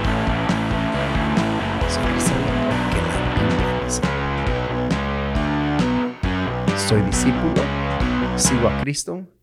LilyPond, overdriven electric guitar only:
\new Staff \with { instrumentName = "Overdriven electric guitar" } { \clef bass \time 4/4 \key b \dorian \tempo 4 = 136 <a, e a cis' e'>8 <a, e a cis' e'>8 <a, e a cis' e'>8 <a, e a cis' e'>8 <a, e a cis' e'>8 <a, e a cis' e'>8 <a, e a cis' e'>8 <a, e a cis' e'>8 | <e gis b e'>8 <e gis b e'>8 <e gis b e'>8 <e gis b e'>8 <b, fis b d'>8 <b, fis b d'>8 <b, fis b d'>8 <b, fis b d'>8 | <b, fis b>8 <b, fis>8 <cis gis cis'>4 <b, fis b>8 <b, fis>8 <cis gis cis'>4 | <d a d'>4 <b, fis b>8 r8 <fis cis' fis'>8 <b, fis>8 <g d' g'>8 <b, fis>8 |
<b, fis b>8 <b, fis>8 <cis gis cis'>4 <b, fis b>8 <b, fis>8 <cis gis cis'>4 | }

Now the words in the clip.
Soy cristiano porque la Biblia dice, soy discípulo sigo a Cristo